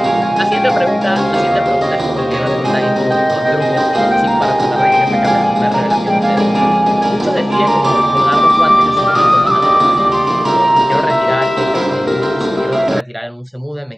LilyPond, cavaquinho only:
\new Staff \with { instrumentName = "Cavaquinho" } { \time 4/4 \key ees \mixolydian \tempo 4 = 92 <bes' des'' f'' aes''>16 <des'' f'' aes''>16 r16 <des'' f'' aes''>8 <des'' f'' aes''>16 <bes' des'' f'' aes''>16 <des'' f'' aes''>16 <ees' g' des'' ees''>16 <g' des'' ees''>16 r16 <g' des'' ees''>8 <g' des'' ees''>16 <ees' g' des'' ees''>8 | <aes' c'' ees'' g''>16 <c'' ees'' g''>16 r16 <c'' ees'' g''>8 <c'' ees'' g''>16 <aes' c'' ees'' g''>16 <c'' ees'' g''>16 <aes' c'' ees'' g''>16 <c'' ees'' g''>16 r16 <c'' ees''>8 <c'' ees'' g''>16 <aes' c'' ees'' g''>8 | <d' bes' d'' aes''>16 <bes' d'' aes''>16 r16 <bes' d'' aes''>8 <bes' d'' aes''>16 <d' bes' d'' aes''>16 <bes' d'' aes''>16 <d' bes' d'' aes''>16 <bes' d'' aes''>16 r16 <bes' d'' aes''>8 <bes' d'' aes''>16 <d' bes' d'' aes''>8 | <d' g' d'' ees''>16 <g' d'' ees''>16 r16 <g' d'' ees''>8 <g' d'' ees''>16 <d' g' d'' ees''>16 <g' d'' ees''>16 <d' g' d'' ees''>16 <g' d'' ees''>16 r16 <g' d'' ees''>8 <g' d'' ees''>16 <g' d'' ees''>8 |
<e' bes' c'' e''>16 <bes' c'' e''>16 r16 <bes' c'' e''>8 <bes' c'' e''>16 <e' bes' c'' e''>16 <bes' c'' e''>16 <e' bes' c'' e''>16 <bes' c'' e''>16 r16 <bes' c'' e''>8 <bes' c'' e''>16 <e' bes' c'' e''>8 | }